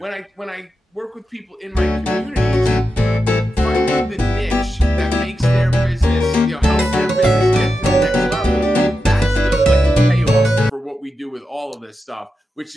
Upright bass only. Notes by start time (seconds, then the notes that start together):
1.75 D2
2.36 A1
2.96 A1
3.57 D2
4.18 G1
4.79 D2
5.40 E1
6.01 D#2
6.62 D2
7.23 A1
7.83 G1
8.44 D2
9.05 G1
9.66 C#2
9.96 B1
10.26 A1